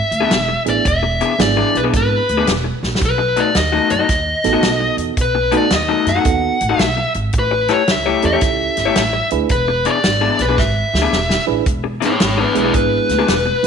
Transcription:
Already playing: lead electric guitar E5
0.11 upright bass D2, closed hi-hat
0.20 clean electric guitar E3 B3 D4 G#4
0.30 upright bass E1, snare, closed hi-hat
0.48 muted clean electric guitar stroke
0.65 upright bass A1, reed electric piano B3 D4 E4 G#4, closed hi-hat
0.69 lead electric guitar D5
0.85 upright bass E1, lead electric guitar E5, kick, closed hi-hat
1.03 muted clean electric guitar stroke
1.21 clean electric guitar E3 B3 D4 G#4, closed hi-hat
1.39 upright bass G#1, reed electric piano B3 D4 E4 G#4, lead electric guitar D5, muted clean electric guitar stroke, snare, closed hi-hat
1.57 clean electric guitar E3 B3 D4 G#4
1.75 upright bass B1, lead electric guitar B4, closed hi-hat
1.84 clean electric guitar E3 B3 D4 G#4
1.93 upright bass G#1, lead electric guitar B4, muted clean electric guitar stroke, kick, snare, closed hi-hat
2.29 upright bass D2, closed hi-hat
2.37 clean electric guitar E3 B3 D4 G#4
2.47 upright bass E1, snare, closed hi-hat
2.64 muted clean electric guitar stroke
2.83 upright bass A#1, snare
2.95 snare
3.01 upright bass B1, kick, closed hi-hat
3.05 lead electric guitar B4
3.18 muted clean electric guitar stroke
3.36 clean electric guitar B2 A3 D#4 F#4, lead electric guitar D5, closed hi-hat
3.55 upright bass D#2, lead electric guitar D#5, muted clean electric guitar stroke, snare, closed hi-hat
3.72 clean electric guitar B2 A3 D#4 F#4
3.90 upright bass F#2, lead electric guitar D#5, closed hi-hat
3.99 clean electric guitar B2 A3 D#4 F#4
4.08 upright bass D#2, muted clean electric guitar stroke, kick, snare, closed hi-hat
4.44 upright bass A1, reed electric piano B3 D#4 F#4 A4, snare, closed hi-hat
4.53 clean electric guitar B2 A3 D#4 F#4
4.62 upright bass B1, snare, closed hi-hat
4.80 muted clean electric guitar stroke
4.97 upright bass E2, closed hi-hat
5.17 upright bass B1, kick, closed hi-hat
5.21 lead electric guitar B4
5.35 muted clean electric guitar stroke
5.52 clean electric guitar B2 A3 D#4 F#4, reed electric piano B3 D#4 F#4 A4, closed hi-hat
5.57 lead electric guitar D5
5.70 upright bass D#2, lead electric guitar D#5, muted clean electric guitar stroke, snare, closed hi-hat
5.88 clean electric guitar B2 A3 D#4 F#4
6.06 upright bass F#2, lead electric guitar F#5, snare, closed hi-hat
6.15 clean electric guitar B2 A3 D#4 F#4
6.24 upright bass D#2, reed electric piano B3 D#4 F#4 A4, muted clean electric guitar stroke, kick, closed hi-hat
6.61 upright bass A1, closed hi-hat
6.69 clean electric guitar B2 A3 D#4 F#4
6.79 upright bass B1, lead electric guitar E5, snare, closed hi-hat
6.97 muted clean electric guitar stroke
7.14 upright bass G#1, closed hi-hat
7.33 upright bass A1, kick, closed hi-hat
7.39 lead electric guitar B4
7.51 muted clean electric guitar stroke
7.68 clean electric guitar A3 E4 G4 C#5, snare, closed hi-hat
7.74 lead electric guitar C#5
7.88 upright bass C#2, lead electric guitar E5, muted clean electric guitar stroke, snare, closed hi-hat
8.06 clean electric guitar A3 E4 G4 C#5
8.22 upright bass E2, reed electric piano C#4 E4 G4 A4, lead electric guitar E5, closed hi-hat
8.33 clean electric guitar A3 E4 G4 C#5
8.41 upright bass C#2, muted clean electric guitar stroke, kick, snare, closed hi-hat
8.77 upright bass G1, snare, closed hi-hat
8.85 clean electric guitar A3 E4 G4 C#5
8.96 upright bass A1, snare, closed hi-hat
9.13 muted clean electric guitar stroke
9.30 upright bass D2, reed electric piano D4 E4 G#4 B4, closed hi-hat
9.49 upright bass E1, lead electric guitar B4, kick, closed hi-hat
9.68 muted clean electric guitar stroke
9.85 clean electric guitar E3 B3 D4 G#4, lead electric guitar C#5 D5, closed hi-hat
10.04 upright bass G#1, muted clean electric guitar stroke, snare, closed hi-hat
10.21 clean electric guitar E3 B3 D4 G#4
10.39 upright bass B1, lead electric guitar B4, snare, closed hi-hat
10.48 clean electric guitar E3 B3 D4 G#4
10.58 upright bass G#1, lead electric guitar E5, muted clean electric guitar stroke, kick, snare
10.93 upright bass D2, snare
11.02 clean electric guitar E3 B3 D4 G#4
11.12 upright bass E1, snare
11.29 muted clean electric guitar stroke, snare
11.47 upright bass A1, reed electric piano D4 E4 G#4 B4
11.66 upright bass E1, kick, closed hi-hat
11.84 muted clean electric guitar stroke
12.01 clean electric guitar E3 B3 D4 G#4, snare, closed hi-hat
12.05 lead electric guitar E4 C#5
12.19 upright bass G#1, lead electric guitar E4 C#5, muted clean electric guitar stroke, snare, closed hi-hat
12.38 clean electric guitar E3 B3 D4 G#4, lead electric guitar G#4 B4
12.55 upright bass B1, reed electric piano G#3 B3 D4 E4 G#4, lead electric guitar G#4 B4, closed hi-hat
12.64 clean electric guitar E3 B3 D4 G#4
12.74 upright bass G#1, lead electric guitar B4, muted clean electric guitar stroke, kick, closed hi-hat
13.09 upright bass D2, snare, closed hi-hat
13.19 clean electric guitar E3 B3 D4 G#4
13.28 upright bass E1, snare, closed hi-hat
13.46 muted clean electric guitar stroke
13.63 reed electric piano G#3 B3 D4 E4

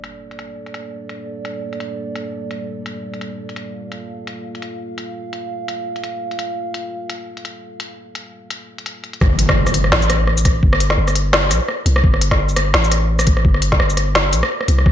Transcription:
Already playing: analog synth pad G3 A#3 A4 D5
0.04 closed hi-hat
0.31 closed hi-hat
0.39 closed hi-hat
0.66 closed hi-hat
0.74 closed hi-hat
1.09 closed hi-hat
1.45 closed hi-hat
1.73 closed hi-hat
1.80 closed hi-hat
2.16 closed hi-hat
2.51 closed hi-hat
2.86 closed hi-hat
3.14 closed hi-hat
3.21 closed hi-hat
3.49 closed hi-hat
3.56 analog synth pad F5, closed hi-hat
3.92 closed hi-hat
4.27 closed hi-hat
4.55 closed hi-hat
4.62 closed hi-hat
4.98 closed hi-hat
5.33 closed hi-hat
5.68 closed hi-hat
5.96 closed hi-hat
6.04 closed hi-hat
6.31 closed hi-hat
6.39 closed hi-hat
6.74 closed hi-hat
7.10 closed hi-hat
7.37 closed hi-hat
7.45 closed hi-hat
7.80 closed hi-hat
8.15 closed hi-hat
8.50 closed hi-hat
8.78 closed hi-hat
8.86 closed hi-hat
9.04 closed hi-hat
9.13 closed hi-hat
9.21 808-style bass G1, kick, cross-stick, impact
9.39 closed hi-hat
9.49 kick, cross-stick, snare
9.67 cross-stick, shaker
9.74 closed hi-hat
9.84 cross-stick
9.92 808-style bass A1, snare
10.02 shaker
10.10 cross-stick, closed hi-hat
10.27 cross-stick
10.37 shaker
10.45 kick, cross-stick, closed hi-hat
10.63 808-style bass G1, kick
10.73 cross-stick
10.80 closed hi-hat
10.90 cross-stick, snare
10.98 808-style bass G1
11.08 cross-stick, shaker
11.15 closed hi-hat
11.33 cross-stick, snare
11.51 808-style bass A#1, cross-stick, closed hi-hat, shaker
11.68 cross-stick
11.86 808-style bass C2, closed hi-hat
11.96 cross-stick
12.04 808-style bass G1, kick
12.14 cross-stick
12.21 closed hi-hat
12.31 kick, cross-stick, snare
12.49 shaker
12.56 cross-stick, closed hi-hat
12.74 808-style bass A1, cross-stick, snare
12.84 shaker
12.92 cross-stick, closed hi-hat
13.19 cross-stick, shaker
13.27 kick, closed hi-hat
13.37 cross-stick
13.45 808-style bass G1, kick
13.54 cross-stick
13.62 closed hi-hat
13.72 kick, snare
13.80 808-style bass G1, cross-stick
13.90 shaker
13.97 cross-stick, closed hi-hat
14.15 cross-stick, snare
14.33 808-style bass A#1, closed hi-hat, shaker
14.43 cross-stick
14.61 cross-stick
14.68 808-style bass C2, closed hi-hat
14.78 cross-stick
14.86 808-style bass G1, kick, cross-stick

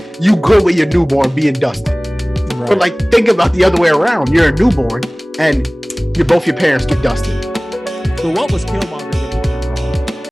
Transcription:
Already playing: vibraphone B3 D4 F#4 A4 C#5
0.14 closed hi-hat
0.29 closed hi-hat
0.47 upright bass E2, kick, closed hi-hat
0.60 closed hi-hat
0.78 closed hi-hat
0.91 upright bass D2, kick, closed hi-hat
1.10 closed hi-hat
1.24 snare, closed hi-hat
1.42 closed hi-hat
1.55 closed hi-hat
1.73 upright bass A1, closed hi-hat
1.84 upright bass B1, vibraphone A3 D4 F#4 G4, upright piano D5, kick, closed hi-hat
1.89 vibraphone B4
2.04 closed hi-hat
2.19 closed hi-hat
2.36 kick, closed hi-hat
2.50 upright piano A4, snare, closed hi-hat
2.67 upright piano B4, closed hi-hat
2.81 upright piano C#5, closed hi-hat
3.00 upright bass D2, kick, closed hi-hat
3.12 upright piano B4, closed hi-hat
3.31 closed hi-hat
3.44 upright bass C#2, kick, closed hi-hat
3.62 upright piano A4, closed hi-hat
3.75 vibraphone A3 D4 F#4 G4 A#4, snare, closed hi-hat
3.84 vibraphone B4
3.94 closed hi-hat
4.07 closed hi-hat
4.26 upright bass F#1, closed hi-hat
4.36 upright bass G#1, vibraphone B3 D4 F#4 G#4, kick, closed hi-hat
4.41 vibraphone B4
4.57 closed hi-hat
4.71 kick, closed hi-hat
4.90 closed hi-hat
5.03 snare, closed hi-hat
5.19 closed hi-hat
5.34 closed hi-hat
5.52 upright bass B1, closed hi-hat
5.65 closed hi-hat
5.83 closed hi-hat
5.97 upright bass G#1, closed hi-hat
6.15 snare, closed hi-hat
6.29 vibraphone F#5, snare, closed hi-hat
6.47 vibraphone F#4 D5, closed hi-hat
6.60 vibraphone D4 B4, closed hi-hat
6.78 upright bass F1, vibraphone F#4, closed hi-hat
6.88 upright bass F#1, string section F#3 A3 F#4, vibraphone A3 C#4 F#4 G#4, upright piano C#5, kick, closed hi-hat, sleigh bells
6.93 vibraphone C#5
7.10 closed hi-hat
7.23 closed hi-hat, sleigh bells
7.43 closed hi-hat
7.54 upright piano A4, snare, closed hi-hat, sleigh bells
7.72 upright piano B4, closed hi-hat
7.86 upright piano C#5, closed hi-hat, sleigh bells
8.05 upright bass B1, kick, closed hi-hat
8.18 upright piano B4, closed hi-hat, sleigh bells
8.36 closed hi-hat
8.48 upright bass A1, kick, closed hi-hat, sleigh bells
8.68 upright piano A4, closed hi-hat
8.81 snare, closed hi-hat, sleigh bells
8.99 vibraphone C#4 A4, closed hi-hat
9.12 vibraphone C#5, kick, closed hi-hat, sleigh bells
9.31 upright bass A1, vibraphone A4 F#5, closed hi-hat
9.42 upright bass B1, string section A3 B3 D4, vibraphone B3 C#4 F#4 A4, kick, closed hi-hat, sleigh bells
9.47 vibraphone D4 C#5
9.62 closed hi-hat
9.76 closed hi-hat, sleigh bells
9.94 kick, closed hi-hat
10.07 snare, closed hi-hat, sleigh bells
10.25 closed hi-hat

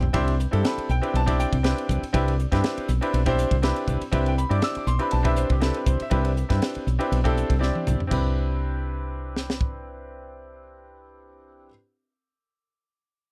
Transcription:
Already playing: fretless electric bass B1, grand piano G5
0.03 floor tom
0.13 fretless electric bass C2, grand piano C4 D4 E4 G4 C5, kick, ride
0.28 ride
0.38 grand piano G4 B4, hi-hat pedal
0.51 fretless electric bass G2, grand piano C4 D4 E4 G4 A4, ride
0.65 grand piano B5, snare, ride
0.77 muted fretless electric bass stroke, ride
0.89 fretless electric bass B1, grand piano G5, hi-hat pedal
1.02 grand piano C4 D4 E4 G4 B4, ride
1.14 fretless electric bass B1, grand piano A5, ride
1.26 grand piano C4 D4 E4 G4 D5, kick, ride
1.40 grand piano G5, hi-hat pedal
1.53 fretless electric bass C2, kick, ride
1.63 grand piano C4 D4 E4 G4 B4, snare, ride
1.78 ride
1.89 fretless electric bass C2, kick, hi-hat pedal
2.02 muted fretless electric bass stroke, ride
2.13 fretless electric bass C2, grand piano C4 D4 E4 G4 B4, kick, ride
2.28 ride
2.38 grand piano G4 D5, hi-hat pedal
2.52 fretless electric bass G2, grand piano C4 D4 E4 G4 B4, kick, snare, ride
2.64 snare, ride
2.77 muted fretless electric bass stroke, ride
2.88 fretless electric bass B1, hi-hat pedal
3.01 grand piano C4 D4 E4 G4 B4, ride
3.13 fretless electric bass B1, ride
3.26 grand piano C4 D4 E4 G4 C5, kick, ride
3.38 hi-hat pedal
3.51 fretless electric bass C2, kick, ride
3.62 grand piano C4 D4 E4 G4 B4, snare, ride
3.76 ride
3.87 fretless electric bass C2, kick, hi-hat pedal
4.01 ride
4.12 fretless electric bass C2, grand piano C4 D4 E4 G4 B4 E5, kick, ride
4.26 grand piano G5, ride
4.37 grand piano G4 B4 B5, hi-hat pedal
4.49 fretless electric bass G2, grand piano C4 D4 E4 G4 D5 D6, ride
4.62 grand piano E6, snare, ride
4.75 grand piano D6, muted fretless electric bass stroke, ride
4.87 fretless electric bass B1, grand piano C6, hi-hat pedal
4.99 grand piano C4 D4 E4 G4 B4 B5, ride
5.11 fretless electric bass B1, grand piano A5, ride
5.23 grand piano C4 D4 E4 G4 B4 E5, kick, ride
5.36 grand piano C5, hi-hat pedal
5.50 fretless electric bass C2, grand piano G4, kick, ride
5.61 grand piano C4 D4 E4 G4 A4 B4, snare, ride
5.74 grand piano B4, ride
5.86 fretless electric bass C2, grand piano C5, kick, hi-hat pedal
6.00 grand piano E5, ride
6.10 fretless electric bass C2, grand piano C4 D4 E4 G4 B4, kick, ride
6.25 ride
6.36 grand piano G4 B4, hi-hat pedal
6.49 fretless electric bass G2, grand piano C4 D4 E4 G4 B4, kick, snare, ride
6.62 snare, ride
6.75 muted fretless electric bass stroke, ride
6.86 fretless electric bass B1, hi-hat pedal
6.99 grand piano C4 D4 E4 G4 B4, ride
7.11 fretless electric bass B1, ride
7.24 grand piano C4 D4 E4 G4 A4, kick, ride
7.37 hi-hat pedal
7.50 fretless electric bass C2, kick, ride
7.59 grand piano C4 D4 E4 G4 D5, snare
7.75 high tom
7.87 fretless electric bass C2, hi-hat pedal, mid tom
8.00 floor tom
8.07 grand piano C4 D4 E4, kick
8.11 fretless electric bass C2, grand piano G4 B4, crash
9.36 snare
9.50 snare
9.61 kick

